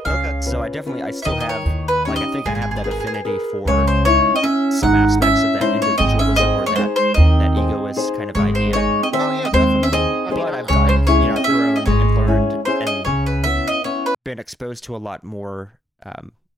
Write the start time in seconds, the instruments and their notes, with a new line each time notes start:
0.05 upright bass C#2, nylon-string guitar C#3, mandolin F5
0.46 nylon-string guitar C#4 F4 B4
0.86 nylon-string guitar C#4 F4 B4
1.22 upright bass D#2, nylon-string guitar D#3, mandolin D#5 E5
1.40 mandolin D#5
1.49 mandolin C#5
1.65 upright bass D#2, nylon-string guitar D#3
1.88 mandolin B4
2.05 nylon-string guitar C#4 D#4 G4, mandolin C#5
2.16 mandolin D#5
2.46 upright bass G#1, nylon-string guitar G#3, mandolin G#4
2.55 mandolin G#4
2.62 mandolin G#4
2.71 mandolin G#4
2.76 mandolin G#4
2.84 mandolin G#4, nylon-string guitar G#4 A#4 B4
2.91 mandolin G#4
3.00 mandolin G#4
3.07 mandolin G#4
3.14 mandolin G#4
3.25 nylon-string guitar G#4 A#4 B4
3.65 upright bass C#2, nylon-string guitar C#3, clarinet G#3, mandolin C#5
3.86 clarinet G#3, mandolin C5
4.04 clarinet G#3, nylon-string guitar C#4 D#4 E4, mandolin C#5
4.33 clarinet C4, mandolin D#5
4.41 clarinet C#4, nylon-string guitar C#4 E4, mandolin E5
4.82 upright bass G#1, nylon-string guitar G#3, clarinet D#4, mandolin F#5
5.20 clarinet C#4, nylon-string guitar C#4 E4, mandolin E5
5.59 clarinet G#3, nylon-string guitar C#4 D#4 E4, mandolin C5
5.80 clarinet A3, mandolin C#5
5.98 upright bass G#1, nylon-string guitar G#3, clarinet C4, mandolin D#5
6.19 clarinet C#4, mandolin E5
6.36 clarinet C4, nylon-string guitar D#4 G#4 C5, mandolin D#5
6.66 clarinet A3, mandolin C#5
6.75 clarinet G#3, nylon-string guitar D#4 G#4, mandolin C5
6.79 nylon-string guitar C5
6.96 clarinet G#3, mandolin C5
7.14 upright bass D#2, nylon-string guitar D#3, clarinet C4, mandolin D#5
7.56 nylon-string guitar D#4 G#4 C5
7.96 nylon-string guitar D#4 G#4 C5
8.35 upright bass G#1, clarinet G#3, nylon-string guitar G#3, mandolin C#5
8.55 clarinet G#3, mandolin C5
8.72 clarinet G#3, nylon-string guitar D#4 G#4 D#5, mandolin C#5
9.02 clarinet C4, mandolin D#5
9.10 nylon-string guitar D#3 G#4 C5, clarinet C4, mandolin E5
9.42 clarinet C4, mandolin D#5
9.52 upright bass D#2, clarinet G#3, nylon-string guitar C4, mandolin C5
9.82 clarinet C#4, mandolin E5
9.90 clarinet C4, nylon-string guitar D#4 G#4 C5, mandolin D#5
10.30 nylon-string guitar D#4 G#4 C5
10.68 upright bass C#2, nylon-string guitar C#3, clarinet G#3, mandolin C#5
10.89 clarinet G#3, mandolin C5
11.07 clarinet G#3, nylon-string guitar C#4 E4 G#4, mandolin C#5
11.36 clarinet C4, mandolin D#5
11.44 nylon-string guitar C#4 E4, mandolin E5
11.48 clarinet C#4, nylon-string guitar G#4
11.76 clarinet C4, mandolin D#5
11.86 upright bass G#1, nylon-string guitar G#3, clarinet G#3, mandolin C#5
12.27 nylon-string guitar C#4 E4 G#4
12.65 nylon-string guitar C#4 E4 G#4, mandolin C5
12.87 mandolin D#5
13.05 upright bass C#2, nylon-string guitar C#3, mandolin C#5
13.26 mandolin B4
13.44 nylon-string guitar B3 C#4 E4, mandolin E5
13.68 mandolin D#5
13.84 nylon-string guitar B3 C#4 E4, mandolin C#5
14.06 mandolin B4